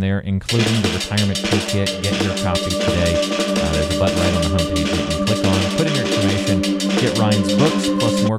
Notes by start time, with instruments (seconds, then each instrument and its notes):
0.49 synth drone G3 D4 D5, closed hi-hat
0.58 snare
0.66 snare, closed hi-hat
0.75 closed hi-hat
0.84 snare, closed hi-hat
0.92 closed hi-hat
1.00 closed hi-hat
1.17 closed hi-hat
1.35 closed hi-hat
1.44 snare
1.51 snare, closed hi-hat
1.60 closed hi-hat
1.68 closed hi-hat
1.86 closed hi-hat
2.04 closed hi-hat
2.12 snare
2.20 snare, closed hi-hat
2.37 closed hi-hat
2.55 closed hi-hat
2.63 closed hi-hat
2.70 closed hi-hat
2.79 snare
2.88 snare, closed hi-hat
2.96 snare
3.06 closed hi-hat
3.14 snare
3.22 closed hi-hat
3.31 snare
3.39 snare, closed hi-hat
3.48 closed hi-hat
3.56 snare, closed hi-hat
3.65 closed hi-hat
3.73 snare, closed hi-hat
3.82 closed hi-hat
3.90 closed hi-hat
4.07 snare, closed hi-hat
4.16 snare, closed hi-hat
4.21 snare, closed hi-hat
4.24 snare, closed hi-hat
4.33 closed hi-hat
4.42 closed hi-hat
4.59 closed hi-hat
4.76 closed hi-hat
4.84 snare
4.93 snare, closed hi-hat
5.10 closed hi-hat
5.27 closed hi-hat
5.35 closed hi-hat
5.44 snare, closed hi-hat
5.53 snare, closed hi-hat
5.60 snare, closed hi-hat
5.70 closed hi-hat
5.78 closed hi-hat
5.86 snare
5.95 synth drone C5, closed hi-hat
6.04 snare
6.12 snare, closed hi-hat
6.21 closed hi-hat
6.29 snare, closed hi-hat
6.37 closed hi-hat
6.47 closed hi-hat
6.63 closed hi-hat
6.80 closed hi-hat
6.89 snare
6.97 snare, closed hi-hat
7.06 closed hi-hat
7.15 closed hi-hat
7.32 closed hi-hat
7.49 closed hi-hat
7.58 snare
7.65 snare, closed hi-hat
7.83 closed hi-hat
8.00 closed hi-hat
8.08 closed hi-hat
8.17 closed hi-hat
8.26 snare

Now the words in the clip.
there, including the retirement toolkit. Get your copy today. Uh, there's a button right on the homepage that you can click on, put in your information, get Ryan's books, plus more